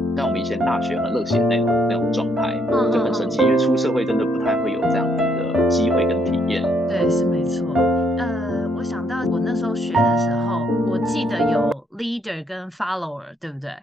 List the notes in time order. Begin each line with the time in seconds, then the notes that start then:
Already playing: F2 F3 A3 C4 F4 A4 C5
0.23 E5
0.60 F3 A3 C4 F5
0.97 E5
1.30 A#2 F4 D5
1.35 A4
1.67 A4 D5 F5
2.01 A3 A#3 D4
2.37 E5
2.68 A3 A#3 D4 F4 A4 D5
3.39 C3 E4 G4 C5
4.09 A#3 C4 E4
4.46 E5
4.82 E3 A#3 C4 F5
5.19 E5
5.54 F2 A4 D5
5.58 F4
5.91 A4 C5 E5
6.26 F3 A3 C4
6.64 D5
6.99 F3 A3 C4 F4 A4 C5
7.75 F2 A4 C5 F5
8.49 F3 A3 C4
9.23 F3 A3 C4
9.95 A#2 D5 F5 A#5
10.68 A3 A#3 D4
11.03 A5
11.39 A3 A#3 D4 F5
11.55 D5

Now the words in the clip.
像我们以前大学很热血的那种那种状态，就很神奇，因为出社会真的不太会有这样子的机会跟体验。对，是没错。呃，我想到我那时候学的时候，我记得有 leader 跟 follower，对不对？